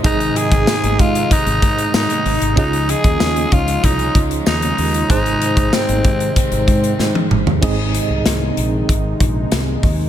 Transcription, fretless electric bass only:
\new Staff \with { instrumentName = "Fretless electric bass" } { \clef bass \time 4/4 \key aes \major \tempo 4 = 95 aes,,8 r16 aes,,16 r16 aes,,16 aes,8 r16 aes,,16 aes,8 aes,16 r16 aes,,16 aes,,16 | des,8. ees,16 ees,8 des,8 c,8 des,8 ees,8 ees,8 | aes,,8 r16 aes,,16 r16 aes,,16 aes,8 r16 aes,,16 aes,8 aes,16 r16 aes,,16 ees,16 | aes,,8. c,16 c,8 bes,,8 aes,,8 bes,,8 c,8 ees,8 | }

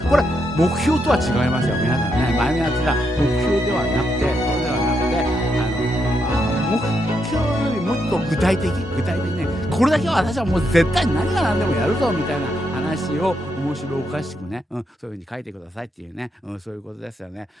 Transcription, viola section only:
\new Staff \with { instrumentName = "Viola section" } { \time 4/4 \key fis \dorian \tempo 4 = 115 <b fis'>8 <b fis'>8 <b fis'>8 <b fis'>8 <b fis'>8 <b fis'>8 <b fis'>8 <b fis'>8 | <dis' fis'>8 <dis' fis'>8 <dis' fis'>8 <dis' fis'>8 <dis' fis'>8 <dis' fis'>8 <dis' fis'>8 <dis' fis'>8 | <dis' fis'>8 <dis' fis'>8 <dis' fis'>8 <dis' fis'>8 <dis' fis'>8 <dis' fis'>8 <dis' fis'>8 <dis' fis'>8 | <cis' b'>8 <cis' b'>8 <cis' b'>8 <cis' b'>8 <cis' b'>8 <cis' b'>8 <cis' b'>8 <cis' b'>8 |
<cis' a'>8 <cis' a'>8 <cis' a'>8 <cis' a'>8 <cis' a'>8 <cis' a'>8 <cis' a'>8 <cis' a'>8 | <fis fis'>1~ | <fis fis'>1 | }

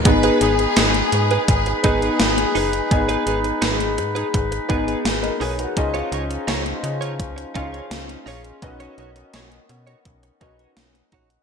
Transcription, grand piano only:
\new Staff \with { instrumentName = "Grand piano" } { \time 4/4 \key gis \dorian \tempo 4 = 84 << { r1 | r2. r16 <ais' dis''>16 <gis' cis''>16 <fis' b'>16~ | <fis' b'>16 r2. r8. | r1 | } \\ { <b dis' gis'>4. r4 <b dis' gis'>4~ <b dis' gis'>16 r16 | <b dis' gis'>4. r4 <b dis' gis'>4~ <b dis' gis'>16 r16 | <cis' dis' eis' gis' dis''>4. r4 <cis' dis' eis' gis' eis''>4~ <cis' dis' eis' gis' eis''>16 r16 | <cis' dis' fis' b' dis''>4. r4 <cis' dis' fis' b' dis''>4~ <cis' dis' fis' b' dis''>16 r16 | } >> }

